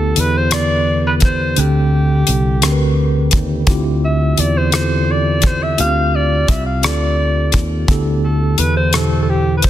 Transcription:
Already playing: fretless electric bass D2, tine electric piano D3 B3 E4 G4 A4, alto saxophone A4
0.16 fretless electric bass E2, alto saxophone B4, closed hi-hat
0.37 alto saxophone C5
0.51 tine electric piano D3 B3 E4 B4, alto saxophone D5, cross-stick, closed hi-hat
1.07 alto saxophone B4
1.20 kick, closed hi-hat
1.25 alto saxophone C5
1.56 fretless electric bass D2, tine electric piano D3 C4 G4 A4, alto saxophone G4, closed hi-hat
2.27 fretless electric bass C2, closed hi-hat
2.62 fretless electric bass D2, tine electric piano D3 C4 G4 A#4, cross-stick, closed hi-hat
2.72 tine electric piano B4
3.31 fretless electric bass D#2, kick, closed hi-hat
3.66 fretless electric bass D2, tine electric piano D3 C4 E4 F4 G4, kick, closed hi-hat
4.05 alto saxophone E5
4.38 fretless electric bass E2, alto saxophone D5, closed hi-hat
4.58 alto saxophone C5
4.71 tine electric piano D3 C4 E4 F4 G4, cross-stick, closed hi-hat
4.75 alto saxophone C5
4.81 tine electric piano A4
5.11 alto saxophone D5
5.42 kick, closed hi-hat
5.47 alto saxophone C5
5.63 alto saxophone E5
5.77 fretless electric bass D2, tine electric piano B3 F4 G4, alto saxophone F5, closed hi-hat
5.83 tine electric piano C4
6.15 alto saxophone D5
6.48 fretless electric bass C2, alto saxophone E5, kick, closed hi-hat
6.67 alto saxophone F5
6.82 fretless electric bass D2, tine electric piano C4 F4 A4, alto saxophone D5, cross-stick, closed hi-hat
7.52 fretless electric bass D#2, kick, closed hi-hat
7.88 fretless electric bass D2, tine electric piano D3 B3 E4 G4 A4, kick, closed hi-hat
8.24 alto saxophone A4
8.58 fretless electric bass E2, alto saxophone B4, closed hi-hat
8.77 alto saxophone C5
8.93 tine electric piano B2 D3 E4 G4, alto saxophone A4, cross-stick, closed hi-hat
8.97 tine electric piano C5
9.23 alto saxophone A4
9.30 alto saxophone G4
9.57 alto saxophone B4
9.62 alto saxophone C5, kick, closed hi-hat

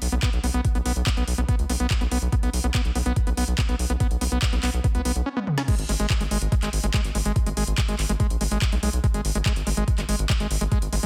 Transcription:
0.02 analog synth bass B1, open hi-hat
0.12 analog synth bass B1, acid bass B3, closed hi-hat
0.23 acid bass B3, kick, clap, closed hi-hat
0.33 analog synth bass B1, closed hi-hat
0.44 analog synth bass B1, acid bass B3, open hi-hat
0.54 analog synth bass B1, acid bass B3, closed hi-hat
0.65 kick, closed hi-hat
0.75 analog synth bass B1, acid bass B3, closed hi-hat
0.86 analog synth bass B1, acid bass B3, open hi-hat
0.96 analog synth bass B1, closed hi-hat
1.07 acid bass B3, kick, clap, closed hi-hat
1.17 analog synth bass B1, acid bass B3, closed hi-hat
1.28 analog synth bass B1, open hi-hat
1.38 analog synth bass B1, acid bass B3, closed hi-hat
1.49 acid bass B3, kick, closed hi-hat
1.59 analog synth bass C#2, closed hi-hat
1.69 analog synth bass B1, acid bass B3, open hi-hat
1.80 analog synth bass B1, acid bass B3, closed hi-hat
1.90 kick, clap, closed hi-hat
2.01 analog synth bass B1, acid bass B3, closed hi-hat
2.11 analog synth bass B1, acid bass B3, open hi-hat
2.22 analog synth bass B1, closed hi-hat
2.32 acid bass B3, kick, closed hi-hat
2.43 analog synth bass B1, acid bass B3, closed hi-hat
2.53 analog synth bass B1, open hi-hat
2.64 analog synth bass B1, acid bass B3, closed hi-hat
2.74 acid bass B3, kick, clap, closed hi-hat
2.85 analog synth bass B1, closed hi-hat
2.95 analog synth bass B1, acid bass B3, open hi-hat
3.06 analog synth bass B1, acid bass B3, closed hi-hat
3.16 kick, closed hi-hat
3.27 analog synth bass B1, acid bass B3, closed hi-hat
3.37 analog synth bass B1, acid bass B3, open hi-hat
3.48 analog synth bass B1, closed hi-hat
3.58 acid bass B3, kick, clap, closed hi-hat
3.69 analog synth bass B1, acid bass B3, closed hi-hat
3.79 analog synth bass B1, open hi-hat
3.90 analog synth bass B1, acid bass B3, closed hi-hat
4.00 acid bass B3, kick, closed hi-hat
4.11 analog synth bass B1, closed hi-hat
4.21 analog synth bass B1, acid bass B3, open hi-hat
4.32 analog synth bass B1, acid bass B3, closed hi-hat
4.42 kick, clap, closed hi-hat
4.53 analog synth bass B1, acid bass B3, closed hi-hat
4.63 analog synth bass B1, acid bass B3, clap, open hi-hat
4.74 analog synth bass B1, closed hi-hat
4.84 acid bass B3, kick, closed hi-hat
4.95 analog synth bass C#2, acid bass B3, closed hi-hat
5.05 analog synth bass B1, acid bass B3, open hi-hat
5.16 analog synth bass B1, closed hi-hat
5.26 acid bass C#4
5.37 acid bass B3, high tom
5.47 mid tom
5.58 acid bass C#4, snare
5.68 acid bass G#3, kick, closed hi-hat, crash
5.79 analog synth bass G#1, closed hi-hat
5.89 analog synth bass G#1, acid bass G#3, open hi-hat
6.00 analog synth bass G#1, acid bass G#3, closed hi-hat
6.10 kick, clap, closed hi-hat
6.21 analog synth bass G#1, acid bass G#3, closed hi-hat
6.31 analog synth bass G#1, acid bass G#3, open hi-hat
6.42 analog synth bass G#1, closed hi-hat
6.52 acid bass G#3, kick, closed hi-hat
6.63 analog synth bass G#1, acid bass G#3, clap, closed hi-hat
6.73 analog synth bass G#1, open hi-hat
6.84 analog synth bass G#1, acid bass G#3, closed hi-hat
6.94 acid bass G#3, kick, clap, closed hi-hat
7.04 analog synth bass G#1, closed hi-hat
7.15 analog synth bass G#1, acid bass G#3, open hi-hat
7.25 analog synth bass G#1, acid bass G#3, closed hi-hat
7.36 kick, closed hi-hat
7.46 analog synth bass G#1, acid bass G#3, closed hi-hat
7.57 analog synth bass G#1, acid bass G#3, open hi-hat
7.67 analog synth bass G#1, closed hi-hat
7.78 acid bass G#3, kick, clap, closed hi-hat
7.88 analog synth bass G#1, acid bass G#3, closed hi-hat
7.99 analog synth bass G#1, clap, open hi-hat
8.09 analog synth bass G#1, acid bass G#3, closed hi-hat
8.20 acid bass G#3, kick, closed hi-hat
8.30 analog synth bass A#1, closed hi-hat
8.41 analog synth bass G#1, acid bass G#3, open hi-hat
8.51 analog synth bass G#1, acid bass G#3, closed hi-hat
8.62 kick, clap, closed hi-hat
8.72 analog synth bass B1, acid bass G#3, closed hi-hat
8.83 analog synth bass B1, acid bass G#3, open hi-hat
8.93 analog synth bass B1, closed hi-hat
9.04 acid bass G#3, kick, closed hi-hat
9.14 analog synth bass G#1, acid bass G#3, closed hi-hat
9.25 analog synth bass G#1, open hi-hat
9.35 analog synth bass G#1, acid bass G#3, closed hi-hat
9.46 acid bass G#3, kick, clap, closed hi-hat
9.56 analog synth bass G#1, closed hi-hat
9.67 analog synth bass G#1, acid bass G#3, open hi-hat
9.77 analog synth bass G#1, acid bass G#3, closed hi-hat
9.88 kick, closed hi-hat
9.98 analog synth bass G#1, acid bass G#3, clap, closed hi-hat
10.09 analog synth bass G#1, acid bass G#3, open hi-hat
10.19 analog synth bass G#1, closed hi-hat
10.30 acid bass G#3, kick, clap, closed hi-hat
10.40 analog synth bass G#1, acid bass G#3, closed hi-hat
10.51 analog synth bass G#1, open hi-hat
10.61 analog synth bass G#1, acid bass G#3, closed hi-hat
10.72 acid bass G#3, kick, closed hi-hat
10.82 analog synth bass G#1, closed hi-hat
10.93 analog synth bass G#1, acid bass G#3, open hi-hat

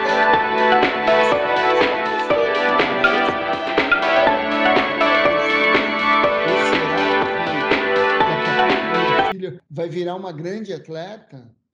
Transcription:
Already playing: analog polysynth A3 D4 G4 B4, ambient pad A3 D4 G4 B4, string section D4 B4 G5 A5
0.09 fm bass A1, open hi-hat
0.23 closed hi-hat
0.33 fm bass G1, analog polysynth E4 F#4 B4, ambient pad E4 F#4 B4, string section E4, synth pluck A5, kick, closed hi-hat
0.58 open hi-hat
0.72 fm bass D1, synth pluck F#5, closed hi-hat
0.83 kick, snare, closed hi-hat
0.93 fm bass D2, string section F#5
1.07 analog polysynth A3 E4 F#4 B4, synth pluck E5, open hi-hat
1.21 closed hi-hat
1.32 synth pluck D5, kick, closed hi-hat
1.46 fm bass D1
1.56 fm bass G1, open hi-hat
1.70 closed hi-hat
1.81 kick, snare, closed hi-hat
2.06 fm bass E1, ambient pad G3 D4, string section D4, open hi-hat
2.19 closed hi-hat
2.30 fm bass E1, analog polysynth B3 E4 G4 D5, synth pluck D5, kick, closed hi-hat
2.52 string section E5, open hi-hat
2.69 fm bass B1, closed hi-hat
2.79 kick, snare, closed hi-hat
2.93 fm bass B1
3.02 analog polysynth B3 E4 G4 D5, string section G5, open hi-hat, high woodblock
3.18 closed hi-hat
3.29 kick, closed hi-hat
3.42 fm bass D1
3.53 fm bass B1, kick, open hi-hat
3.67 snare, closed hi-hat
3.78 kick, snare, closed hi-hat
3.92 high woodblock
4.02 analog polysynth B3 E4 G4 C#5, open hi-hat
4.16 closed hi-hat
4.26 fm bass B1, analog polysynth A3 D4 E4 C#5, ambient pad A3 C#6, synth pluck A5, kick, closed hi-hat
4.35 string section C#6
4.52 open hi-hat
4.64 fm bass F#1, synth pluck F#5, string section A5, closed hi-hat
4.76 kick, snare, closed hi-hat
4.90 fm bass F#1
5.00 analog polysynth A3 D4 E4 D5, synth pluck E5, open hi-hat
5.15 closed hi-hat
5.25 synth pluck D5, kick, closed hi-hat
5.39 fm bass F#1
5.50 fm bass B1, open hi-hat
5.64 closed hi-hat
5.74 kick, snare, closed hi-hat
5.99 fm bass B1, open hi-hat
6.13 closed hi-hat
6.23 fm bass A1, analog polysynth A3 D4 G4 B4, ambient pad G4 B4, synth pluck D5, kick, closed hi-hat
6.30 string section B4
6.48 open hi-hat
6.53 string section G5
6.62 fm bass E1, closed hi-hat
6.73 kick, snare, closed hi-hat
6.87 fm bass E2
6.97 analog polysynth A3 D4 G4 B4, open hi-hat
7.11 closed hi-hat
7.22 kick, closed hi-hat
7.36 fm bass E1
7.46 fm bass A1, analog polysynth A3 D4 G4 B4, kick, open hi-hat
7.61 closed hi-hat
7.71 kick, snare, closed hi-hat
7.96 fm bass A1, open hi-hat
8.10 closed hi-hat
8.20 fm bass G1, analog polysynth A3 E4 F#4 B4, string section E4, ambient pad E4 F#4 B4, synth pluck A5, kick, closed hi-hat
8.45 open hi-hat
8.59 fm bass D1, synth pluck F#5, closed hi-hat
8.70 kick, snare, closed hi-hat
8.84 fm bass D2, string section F#5
8.94 analog polysynth A3 E4 F#4 B4, open hi-hat
9.08 closed hi-hat
9.19 synth pluck G5, kick, closed hi-hat

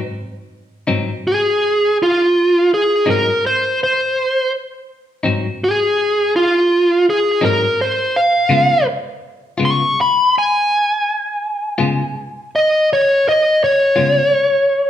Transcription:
0.87 clean electric guitar G#2 F#3 C4 D#4
1.27 lead electric guitar G#4
2.03 lead electric guitar F4
2.74 lead electric guitar G#4
3.06 clean electric guitar G#2 F#3 C4 D#4
3.10 lead electric guitar A#4
3.47 lead electric guitar C5
3.83 lead electric guitar C5
5.23 clean electric guitar G#2 F#3 C4 D#4
5.64 lead electric guitar G#4
6.36 lead electric guitar F4
7.10 lead electric guitar G#4
7.41 clean electric guitar G#2 F#3 C4 D#4, lead electric guitar A#4
7.81 lead electric guitar C5
8.16 lead electric guitar F5
8.49 clean electric guitar C#3 G#3 B3 F4
9.58 clean electric guitar C#3 G#3 B3 F4
9.65 lead electric guitar C#6
10.01 lead electric guitar B5
10.38 lead electric guitar G#5
11.78 clean electric guitar C#3 G#3 B3 F4
12.56 lead electric guitar D#5
12.93 lead electric guitar C#5
13.29 lead electric guitar D#5
13.64 lead electric guitar C#5
13.96 clean electric guitar C#3 G#3 B3 F4

